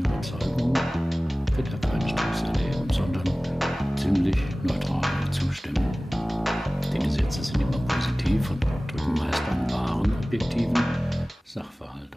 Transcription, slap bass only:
\new Staff \with { instrumentName = "Slap bass" } { \clef bass \time 4/4 \key b \minor \tempo 4 = 84 a,,16 r16 e,,8. e,8 cis,16 r8 a,,4 e,,16 r16 | fis,,16 r16 e,,8. cis,8 a,,16 r8 fis,,4~ fis,,16 r16 | b,,16 r16 a,,8. fis,,8 d,16 r8 b,,4 fis,,16 r16 | e,,16 r16 d,8. b,,8 a,,16 r8 e,,4~ e,,16 r16 | }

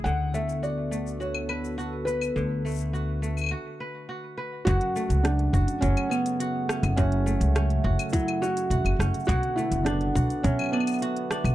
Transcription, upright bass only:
\new Staff \with { instrumentName = "Upright bass" } { \clef bass \time 4/4 \key fis \minor \tempo 4 = 104 d,1 | d,2 r2 | fis,,16 r8 cis,8. fis,,16 r16 fis,,16 r4. fis,,16~ | fis,,8. cis,8. fis,,16 r4 r16 e,,16 fis,,16 fis,,16 r16 |
b,,16 r8 fis,,8. b,,16 r16 b,,16 r4. b,,16 | }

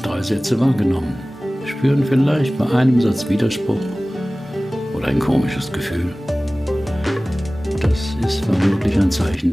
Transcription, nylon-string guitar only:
\new Staff \with { instrumentName = "Nylon-string guitar" } { \time 4/4 \key d \phrygian \tempo 4 = 154 <d' d''>4 <g g'>8 <fis fis'>8 <g g'>8 <fis fis'>4 <g g'>8 | <a a'>4 <g g'>8 <fis fis'>8 <g g'>8. <bes bes'>16 <a a'>8 <g g'>8 | <d' d''>4 <g g'>8 <fis fis'>8 <g g'>8 <fis fis'>4 <g g'>8 | <a a'>4 <g g'>8 <fis fis'>4 <g g'>8 <d' d''>8 r8 |
<d' d''>4 <g g'>8 <fis fis'>8 <g g'>8 <fis fis'>4 <g g'>8 | <a a'>4 <g g'>8 <fis fis'>8 <g g'>8. <bes bes'>16 <a a'>8 <g g'>8 | }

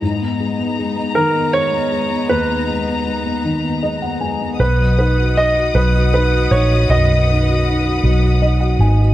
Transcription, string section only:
\new Staff \with { instrumentName = "String section" } { \time 6/8 \key b \major \tempo 4. = 52 <gis b dis' ais''>2.~ | <gis b dis' ais''>2. | <b' dis'' fis'' dis'''>2.~ | <b' dis'' fis'' dis'''>2. | }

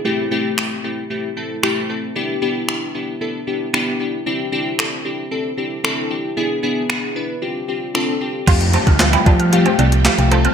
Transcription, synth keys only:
\new Staff \with { instrumentName = "Synth keys" } { \time 4/4 \key f \lydian \tempo 4 = 114 <a c' e' g'>8 <a c' e' g'>8 <a c' e' g'>8 <a c' e' g'>8 <a c' e' g'>8 <a c' e' a'>8 <a c' e' g'>8 <a c' e' a'>8 | <b d' e' g'>8 <b d' e' g'>8 <b d' e' g'>8 <b d' e' g'>8 <b d' e' a'>8 <b d' e' g'>8 <b d' e' g'>8 <b d' e' g'>8 | <c' d' e' g'>8 <c' d' e' g'>8 <c' d' e' a'>8 <c' d' e' g'>8 <c' d' e' a'>8 <c' d' e' g'>8 <c' d' e' a'>8 <c' d' e' g'>8 | <b d' e' gis'>8 <b d' e' gis'>8 <b d' e' gis'>8 <b d' e' b'>8 <c' d' f' g'>8 <c' d' f' g'>8 <c' d' f' a'>8 <c' d' f' g'>8 |
<a c' f' g'>8 <a c' f' g'>8 <a c' f' g'>8 <a c' f' g'>8 <a c' f' g'>8 <a c' f' g'>8 <a c' f' g'>8 <a c' f' a'>8 | }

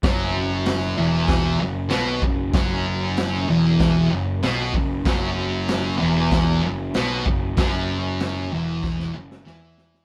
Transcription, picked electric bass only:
\new Staff \with { instrumentName = "Picked electric bass" } { \clef bass \time 4/4 \key e \mixolydian \tempo 4 = 95 fis,,4. e,,4 fis,,8 b,,8 fis,,8 | fis,,4. e,,4 fis,,8 b,,8 fis,,8 | fis,,4. e,,4 fis,,8 b,,8 fis,,8 | fis,,4. e,,4 fis,,8 e,4 | }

